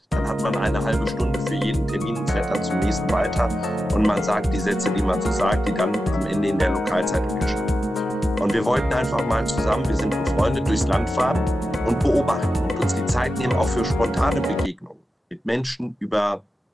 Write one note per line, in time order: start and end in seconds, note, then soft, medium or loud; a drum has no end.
0.11 0.45 C#3 loud
0.11 4.13 C#3 medium
0.11 0.45 G#3 loud
0.11 2.26 A#3 medium
0.11 2.26 F4 medium
0.11 0.45 F4 loud
0.11 0.45 A#4 loud
0.11 0.45 D#5 loud
0.11 kick loud
0.11 low conga medium
0.11 shaker medium
0.27 shaker medium
0.38 high conga medium
0.38 shaker medium
0.53 0.85 C#3 medium
0.53 0.86 G#3 medium
0.53 0.86 F4 medium
0.53 0.86 A#4 medium
0.53 0.86 C#5 medium
0.53 cross-stick loud
0.53 shaker soft
0.66 kick medium
0.66 shaker medium
0.81 high conga medium
0.81 shaker soft
0.92 1.37 C#3 medium
0.92 1.37 G#3 medium
0.92 1.37 F4 medium
0.92 1.37 A#4 medium
0.92 1.37 F5 medium
0.92 kick medium
0.92 high conga medium
0.92 low conga medium
0.92 shaker medium
1.07 cross-stick medium
1.07 shaker medium
1.20 kick loud
1.20 shaker medium
1.34 cross-stick medium
1.34 high conga medium
1.34 shaker medium
1.47 cross-stick medium
1.47 shaker medium
1.61 cross-stick medium
1.61 high conga soft
1.61 shaker medium
1.74 kick medium
1.74 shaker medium
1.89 2.01 D#6 medium
1.89 high conga medium
1.89 shaker soft
2.00 2.15 C#6 medium
2.00 low conga medium
2.00 shaker medium
2.15 2.42 G#5 medium
2.15 shaker medium
2.28 4.15 F2 medium
2.28 2.61 F3 loud
2.28 4.15 F3 medium
2.28 4.15 A3 medium
2.28 4.15 D#4 medium
2.28 2.61 F4 loud
2.28 2.61 A4 loud
2.28 2.61 C#5 loud
2.28 2.61 D#5 loud
2.28 2.61 F#5 loud
2.28 kick loud
2.28 low conga medium
2.28 shaker medium
2.43 shaker medium
2.55 cross-stick medium
2.55 high conga medium
2.55 shaker medium
2.70 3.02 F3 medium
2.70 3.02 F4 medium
2.70 3.02 A4 medium
2.70 3.02 C#5 medium
2.70 3.02 D#5 medium
2.70 3.02 F#5 medium
2.70 shaker soft
2.82 kick medium
2.82 shaker medium
2.97 high conga medium
2.97 shaker soft
3.09 3.53 F3 medium
3.09 3.53 F4 medium
3.09 3.53 A4 medium
3.09 3.54 C#5 medium
3.09 3.54 D#5 medium
3.09 3.17 F5 medium
3.09 kick medium
3.09 cross-stick medium
3.09 high conga medium
3.09 low conga medium
3.09 shaker medium
3.17 3.57 F#5 loud
3.24 shaker medium
3.36 kick loud
3.36 shaker medium
3.50 high conga medium
3.50 shaker medium
3.63 4.17 F3 medium
3.63 4.17 F4 medium
3.63 4.17 A4 medium
3.63 4.17 C#5 medium
3.63 4.17 D#5 medium
3.63 4.18 A5 medium
3.63 shaker medium
3.78 high conga medium
3.78 shaker medium
3.90 kick medium
3.90 shaker medium
4.05 cross-stick medium
4.05 high conga medium
4.05 shaker soft
4.17 4.71 F#3 medium
4.17 6.04 F#3 medium
4.17 6.04 A#3 medium
4.17 6.04 F#4 medium
4.17 4.71 F#4 medium
4.17 4.71 G#4 medium
4.17 4.71 A#4 medium
4.17 4.72 F5 loud
4.17 cross-stick medium
4.17 low conga medium
4.17 shaker medium
4.31 shaker medium
4.44 kick loud
4.44 low conga medium
4.44 shaker medium
4.59 shaker medium
4.71 high conga medium
4.71 shaker medium
4.86 5.18 F#3 medium
4.86 5.18 F#4 medium
4.86 5.18 G#4 medium
4.86 5.18 A#4 medium
4.86 5.18 G#5 medium
4.86 cross-stick loud
4.86 shaker soft
4.98 kick medium
4.98 shaker medium
5.13 high conga medium
5.13 shaker soft
5.25 5.69 F#3 medium
5.25 5.69 F#4 medium
5.25 5.70 G#4 medium
5.25 5.70 A#4 medium
5.25 5.70 F5 loud
5.25 kick medium
5.25 high conga medium
5.25 low conga medium
5.25 shaker medium
5.39 cross-stick medium
5.39 shaker medium
5.52 kick loud
5.52 shaker medium
5.66 cross-stick medium
5.66 high conga medium
5.66 shaker medium
5.79 6.06 F#3 medium
5.79 6.06 F#4 medium
5.79 6.06 G#4 medium
5.79 6.07 A#4 medium
5.79 6.06 C#5 medium
5.79 cross-stick medium
5.79 shaker medium
5.94 cross-stick medium
5.94 high conga medium
5.94 shaker soft
6.06 6.60 D#2 medium
6.06 6.50 D#3 medium
6.06 6.60 D#3 medium
6.06 6.60 C#4 medium
6.06 6.51 D#4 medium
6.06 6.60 G4 medium
6.06 6.51 G4 medium
6.06 6.51 C#5 medium
6.06 6.14 D#5 medium
6.06 kick medium
6.06 shaker medium
6.14 6.54 E5 medium
6.21 high conga medium
6.21 shaker soft
6.33 low conga medium
6.33 shaker medium
6.48 shaker medium
6.60 8.74 C3 medium
6.60 6.93 G#3 loud
6.60 8.74 G#3 medium
6.60 6.93 D#4 loud
6.60 8.74 F#4 medium
6.60 6.93 A#4 loud
6.60 6.94 C5 loud
6.60 6.94 F#5 loud
6.60 kick loud
6.60 shaker medium
6.75 shaker medium
6.87 cross-stick loud
6.87 high conga medium
6.87 shaker medium
7.02 7.34 G#3 medium
7.02 7.34 D#4 medium
7.02 7.34 A#4 medium
7.02 7.34 C5 medium
7.02 7.35 G#5 medium
7.02 shaker soft
7.14 kick medium
7.14 shaker medium
7.29 high conga medium
7.29 shaker medium
7.41 7.86 G#3 medium
7.41 7.86 D#4 medium
7.41 7.86 A#4 medium
7.41 7.86 C5 medium
7.41 7.86 F#5 medium
7.41 kick medium
7.41 high conga medium
7.41 low conga medium
7.41 shaker medium
7.56 shaker medium
7.68 kick loud
7.68 shaker medium
7.83 high conga medium
7.83 shaker medium
7.95 8.61 G#3 medium
7.95 8.61 D#4 medium
7.95 8.62 A#4 medium
7.95 8.62 C5 medium
7.95 8.62 D#5 medium
7.95 shaker medium
8.10 high conga medium
8.10 shaker soft
8.22 kick medium
8.22 shaker medium
8.37 cross-stick medium
8.37 high conga medium
8.37 shaker soft
8.49 cross-stick loud
8.49 low conga medium
8.49 shaker medium
8.64 shaker medium
8.76 9.20 C#2 loud
8.76 9.09 C#3 loud
8.76 12.78 C#3 medium
8.76 10.90 A#3 medium
8.76 9.09 C#4 loud
8.76 10.91 F4 medium
8.76 9.10 A#4 loud
8.76 9.10 D#5 loud
8.76 9.10 F5 loud
8.76 kick loud
8.76 low conga medium
8.76 shaker medium
8.92 shaker medium
9.03 high conga medium
9.03 shaker medium
9.18 9.52 D#2 medium
9.18 9.50 C#3 medium
9.18 9.50 C#4 medium
9.18 9.50 A#4 medium
9.18 9.51 D#5 medium
9.18 9.51 F5 medium
9.18 cross-stick loud
9.18 shaker soft
9.30 kick medium
9.30 shaker medium
9.46 high conga medium
9.46 shaker medium
9.57 9.81 C#2 medium
9.57 10.02 C#3 medium
9.57 10.02 C#4 medium
9.57 10.02 A#4 medium
9.57 10.02 D#5 medium
9.57 10.02 G#5 loud
9.57 kick medium
9.57 high conga medium
9.57 low conga medium
9.57 shaker medium
9.72 cross-stick medium
9.72 shaker medium
9.85 10.21 C#2 loud
9.85 kick loud
9.85 shaker medium
9.99 cross-stick medium
9.99 high conga medium
9.99 shaker medium
10.11 10.77 C#3 medium
10.11 10.78 C#4 medium
10.11 10.78 A#4 medium
10.11 10.78 D#5 medium
10.11 10.78 G#5 medium
10.11 cross-stick medium
10.11 shaker medium
10.26 10.37 A#1 medium
10.26 cross-stick medium
10.26 high conga medium
10.26 shaker medium
10.39 10.62 F2 medium
10.39 kick medium
10.39 shaker medium
10.54 high conga medium
10.54 shaker soft
10.65 10.79 C#2 medium
10.65 low conga medium
10.65 shaker medium
10.80 10.91 C#2 medium
10.80 shaker medium
10.92 11.29 F2 loud
10.92 11.26 F3 loud
10.92 12.80 A3 medium
10.92 12.80 D#4 medium
10.92 11.26 D#4 loud
10.92 14.66 F#4 medium
10.92 11.26 A4 loud
10.92 11.26 C#5 loud
10.92 11.26 F#5 loud
10.92 kick loud
10.92 low conga medium
10.92 shaker medium
11.08 shaker medium
11.19 cross-stick medium
11.19 high conga medium
11.19 shaker medium
11.34 11.69 C#2 medium
11.34 11.66 F3 medium
11.34 11.66 D#4 medium
11.34 11.67 A4 medium
11.34 11.67 C#5 medium
11.34 11.67 A5 medium
11.34 shaker soft
11.47 kick medium
11.47 shaker medium
11.62 high conga medium
11.62 shaker medium
11.74 11.97 C#2 medium
11.74 12.18 F3 medium
11.74 12.18 D#4 medium
11.74 12.18 A4 medium
11.74 12.18 C#5 medium
11.74 12.19 F#5 medium
11.74 kick medium
11.74 cross-stick medium
11.74 high conga medium
11.74 low conga medium
11.74 shaker medium
11.89 shaker medium
12.01 12.37 F2 loud
12.01 kick loud
12.01 shaker medium
12.15 high conga medium
12.15 shaker medium
12.28 12.82 F3 medium
12.28 12.82 D#4 medium
12.28 12.82 A4 medium
12.28 12.82 C#5 medium
12.28 12.82 D#5 medium
12.28 shaker medium
12.42 12.77 F2 medium
12.42 high conga medium
12.42 shaker medium
12.55 12.80 A5 medium
12.55 kick loud
12.55 shaker medium
12.70 cross-stick medium
12.70 high conga medium
12.70 shaker soft
12.81 13.06 F#2 loud
12.81 14.66 C#3 medium
12.81 13.36 F#3 medium
12.81 14.66 A#3 medium
12.81 13.36 C#4 medium
12.81 13.36 G#4 medium
12.81 13.36 A#4 medium
12.81 13.36 F5 loud
12.81 cross-stick loud
12.81 low conga medium
12.81 shaker medium
12.96 shaker medium
13.09 13.45 F#2 loud
13.09 kick loud
13.09 swell medium
13.09 low conga medium
13.09 shaker medium
13.24 shaker medium
13.35 high conga medium
13.35 shaker medium
13.51 13.85 F2 medium
13.51 13.83 C#4 medium
13.51 13.83 F#4 medium
13.51 13.83 G#4 medium
13.51 13.83 A#4 medium
13.51 13.83 F#5 medium
13.51 cross-stick loud
13.51 shaker soft
13.63 kick medium
13.63 shaker medium
13.78 high conga medium
13.78 shaker medium
13.90 14.13 D#2 medium
13.90 14.34 F#3 medium
13.90 14.34 C#4 medium
13.90 14.35 G#4 medium
13.90 14.35 A#4 medium
13.90 14.35 F5 medium
13.90 kick medium
13.90 high conga medium
13.90 low conga medium
13.90 shaker medium
14.04 cross-stick medium
14.04 shaker medium
14.17 14.53 D#2 loud
14.17 kick loud
14.17 shaker medium
14.31 cross-stick medium
14.31 high conga medium
14.31 shaker medium
14.44 14.66 F#3 medium
14.44 14.66 C#4 medium
14.44 14.66 G#4 medium
14.44 14.66 A#4 medium
14.44 14.66 D#5 medium
14.44 cross-stick medium
14.44 shaker medium
14.59 14.66 C#2 medium
14.59 cross-stick medium
14.59 high conga medium
14.59 shaker medium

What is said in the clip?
Dann hat man eine halbe Stunde für jeden Termin und fährt dann zum nächsten weiter und man sagt die Sätze, die man so sagt, die dann am Ende in der Lokalzeitung erscheinen. Und wir wollten einfach mal zusammen, wir sind befreundet, durchs Land fahren und beobachten und uns die Zeit nehmen, auch für spontane Begegnungen mit Menschen über